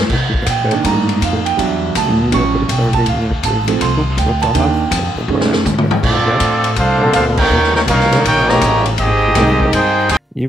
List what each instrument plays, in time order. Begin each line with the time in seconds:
0.09 upright bass C3, kick, crash
0.34 muted upright bass stroke, kick
0.45 upright bass A#2, grand piano F#5, hi-hat pedal, ride
0.50 grand piano G5
0.71 grand piano D#3 A#3 D4, ride
0.84 upright bass G2, grand piano A#5, kick, ride
1.09 ride
1.21 upright bass F2, grand piano F5, kick, hi-hat pedal, ride
1.45 grand piano G5, ride
1.57 upright bass E2, grand piano F#3 G3 D4 E5, kick, ride
1.95 upright bass D2, grand piano A5, kick, hi-hat pedal, ride
2.31 upright bass A1, grand piano F3 G3 C#4 C#6, kick, ride
2.69 upright bass B1, grand piano G5, kick, hi-hat pedal, ride
2.93 grand piano A5, kick, ride
3.06 upright bass D2, grand piano F5, kick, ride
3.30 kick
3.43 upright bass A1, grand piano A5, kick, hi-hat pedal, ride
3.67 grand piano F3 A3 C4, ride
3.81 upright bass C2, grand piano C6, kick, ride
4.17 upright bass D2, grand piano G5, kick, hi-hat pedal, ride
4.42 grand piano A5, ride
4.54 upright bass D#2, grand piano D#3 A#3 D4 G5, kick, ride
4.91 upright bass F2, kick, hi-hat pedal, ride
5.15 muted upright bass stroke
5.28 upright bass F#2, grand piano D#3 G#3 A3 C#4
5.41 snare
5.53 snare
5.65 upright bass G#2, hi-hat pedal, mid tom
5.78 mid tom
5.91 floor tom
6.02 upright bass A#2, trombone section F3 A3 D4, trumpet section C4 F4 A4 D5, kick, crash
6.40 upright bass A2, kick, hi-hat pedal, ride
6.64 ride
6.76 upright bass C2, trombone section A3 D4 F4, trumpet section D4 A4 C5 F5, kick, ride
7.01 trombone section D3 A#3 C4 A4
7.12 upright bass D2, trombone section A3 D4 F4, trumpet section D4 A4 C5 F5, kick, hi-hat pedal, ride
7.36 trombone section A#3 C#4 G4, trumpet section D#4 A#4 C#5 G5, kick, crash
7.49 upright bass D#2
7.64 snare
7.74 trombone section A#3 C#4 G4, trumpet section D#4 A#4 C#5 G5, snare
7.87 upright bass C2, trombone section A#3 C#4 F4, trumpet section D#4 A#4 C#5 F5, kick, hi-hat pedal, ride
8.00 snare
8.12 snare, ride
8.23 upright bass A#1, trombone section A#3 C#4 G4, trumpet section D#4 A#4 C#5 G5, kick, ride
8.47 trombone section C#3 D#3 G3 A#3 C#4 G4, trumpet section G4 C#5 D#5 A#5, snare
8.61 upright bass A1, kick, hi-hat pedal, ride
8.86 ride
8.98 upright bass G#1, trombone section G#3 C4 D#4, trumpet section C4 G4 G#4 D#5, kick, ride
9.33 upright bass C2, trombone section D#3 G#3 C4 D#4, kick, snare, hi-hat pedal, ride
9.60 kick
9.72 upright bass G2, trombone section C4 D#4 G#4, trumpet section D#4 G#4 C5 G5, ride
10.09 upright bass D#2, trombone section C4 D#4 G4, trumpet section D#4 G#4 C5 G5, kick, hi-hat pedal, ride